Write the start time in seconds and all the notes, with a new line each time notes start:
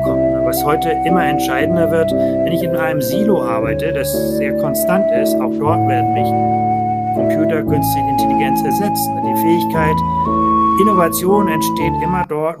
Already playing: C2 E5
0.05 C4 E4 G4 D5
0.57 F#5
1.08 C4 E4 G4 D5
1.59 G2 E5
2.10 C4 E4 G4 D5
2.61 C5
3.11 C4 E4 G4 D5
3.61 D2 C#5
4.13 A3 E4 F#4 D5
4.31 D5
4.65 E5
5.15 A3 E4 F#4 D5
5.65 A2 F#5
6.16 A3 E4 F#4 D5
7.16 A3 E4 F#4 D5 E5
7.67 A1 G#5
8.18 A3 E4 C#5
9.22 A3 E4 C#5 A5
9.74 E2 B5
10.26 A3 E4 C#5 C#6
11.28 A3 E4 C#5 B5
11.80 D2 A5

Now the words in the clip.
kommen. Was heute immer entscheidender wird, wenn ich in einem Silo arbeite, das sehr konstant ist, auch dort werden mich Computer, künstliche Intelligenz ersetzen. Die Fähigkeit, Innovation entsteht immer dort,